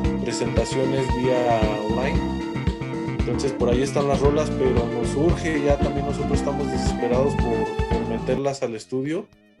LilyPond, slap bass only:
\new Staff \with { instrumentName = "Slap bass" } { \clef bass \time 4/4 \key c \mixolydian \tempo 4 = 114 c,8 r16 c16 r16 c16 r16 c16 r16 c16 r16 bes,16 c16 r16 c,16 b,,16 | c,8 r16 c16 r16 c16 r16 c16 c16 d,16 r16 c,16 r16 c16 r16 a,,16 | bes,,8. a,,8 r16 g,,8 f,,8 r8. a,,16 bes,,16 b,,16 | c,8. c,8 r16 g,,8 bes,,8 r8 bes,,8 a,,8 | }